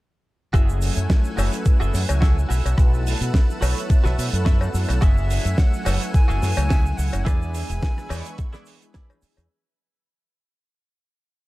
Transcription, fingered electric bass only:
0.54 F#1
0.97 F#2
1.38 F#1
1.66 muted fingered electric bass stroke
1.81 F#1
1.94 F#2
2.09 C#2
2.50 B1
2.65 B1
2.78 B1
3.21 B2
3.62 B1
4.05 B1
4.18 B2
4.33 F#2
4.74 F#2
4.89 B1
5.02 F#1
5.45 F#2
5.86 F#1
6.14 muted fingered electric bass stroke
6.29 F#1
6.42 F#2
6.57 C#2
6.98 C#2
7.13 F#1
7.27 E2
7.69 E1
8.10 E2
9.22 muted fingered electric bass stroke
9.38 E2

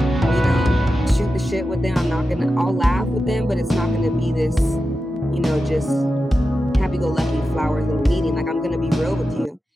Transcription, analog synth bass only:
Already playing: B1
0.22 B1
0.66 A1
1.10 B1
1.74 B1
1.96 B1
2.39 B2
2.84 B1
3.26 B1
3.70 A1
4.13 B1
4.57 C#2
5.22 C#2
5.44 C#2
5.88 C#3
6.31 C#2
6.75 C#2
7.19 B1
7.63 A1
8.05 B1
8.70 B1
8.92 B1
9.36 B2

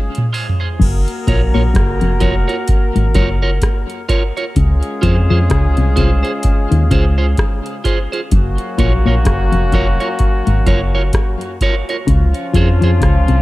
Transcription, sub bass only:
0.82 F#1
1.28 A#1
1.56 A#1
1.76 F#1
2.02 F1
2.22 F1
2.97 G#1
3.16 F#1
4.57 C#2
5.04 F2
5.31 F2
5.51 C#2
5.78 C2
5.98 C2
6.72 D#2
6.92 C#2
8.32 F#1
8.79 A#1
9.07 A#1
9.27 F#1
9.54 F1
9.74 F1
10.48 G#1
10.67 F#1
12.08 C#2
12.56 F2
12.83 F2
13.02 C#2
13.30 C2

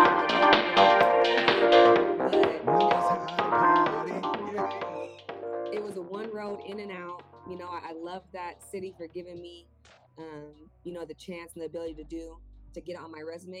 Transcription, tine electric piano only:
0.05 D4 D#4 F4 G4
0.42 D4 D#4 F4 G4
0.76 A#3 D4 F4 G4
1.00 A#3 D4 F4 C5
1.48 A#3 D4 F4 G4
1.61 A#3 D4 F4 A#4
1.72 A#3 D4 F4 C5
2.32 G#3 D#4 F4 G4
2.67 A#3 D#4 F4 G#4
2.91 A#3 D#4 F4 C5
3.38 A#3 D#4 F4 G#4
3.52 A#3 D#4 F4 A#4
3.62 D4 D#4 F4 C5
3.86 D4 D#4 F4 G4
4.23 D4 D#4 F4 G4
4.57 A#3 D4 F4 G4
4.81 A#3 D4 F4 C5
5.29 A#3 D4 F4 G4
5.42 A#3 D4 F4 A#4
5.53 A#3 D4 F4 C5
5.76 G#3 F4 G4
6.13 G#3 D#4 F4 G4
6.48 A#3 D#4 F4 G#4
6.71 A#3 D#4 F4 C5
7.19 A#3 D#4 F4 G#4
7.32 A#3 D#4 F4 A#4
7.43 D4 D#4 F4 C5
7.67 D4 D#4 G4
8.04 D4 D#4 F4 G4
8.38 A#3 D4 F4 G4
8.62 A#3 D4 F4 C5
9.10 A#3 D4 F4 G4
9.23 A#3 D4 F4 A#4
9.34 A#3 D4 F4 C5

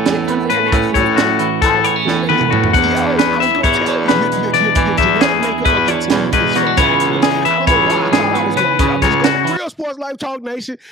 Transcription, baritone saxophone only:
Already playing: A2
0.72 A2
0.95 A2
1.62 A2
2.06 A2
2.29 A2
2.52 A2
2.74 E2
3.63 E2
4.76 E3
4.98 E2
5.66 E2
6.09 E2
6.32 E2
6.54 E2
6.78 C#2
7.67 C#2
8.79 C#3
9.01 C#2

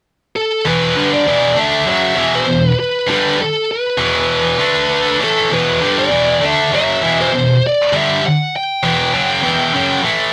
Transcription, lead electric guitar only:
0.36 A4
0.68 B4
1.14 D5
1.59 E5
1.89 E5
2.35 C5
2.80 B4
3.10 B4
3.40 A4
3.71 B4
5.24 A4
5.54 B4
5.99 D5
6.45 E5
6.75 E5
7.21 C5
7.67 D5
7.96 E5
8.27 F#5
8.56 G5

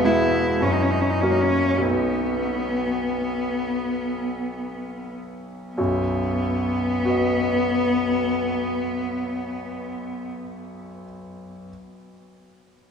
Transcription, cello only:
0.05 E4
0.62 C#4
0.72 D#4
0.82 C#4
0.91 D#4
1.00 C#4
1.10 D#4
1.21 C#4
1.31 D#4
1.41 C#4
1.85 B3
5.76 B3

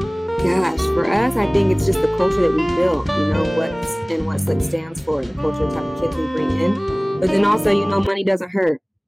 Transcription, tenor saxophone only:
0.04 A4
0.28 A#4
0.79 G4
1.04 F4
1.42 D#4
1.94 A4
2.19 G4
2.58 F4
3.09 D5
3.34 C5
3.73 A#4
5.38 D4
6.15 C4
6.78 G4
7.28 D#4
7.66 D4

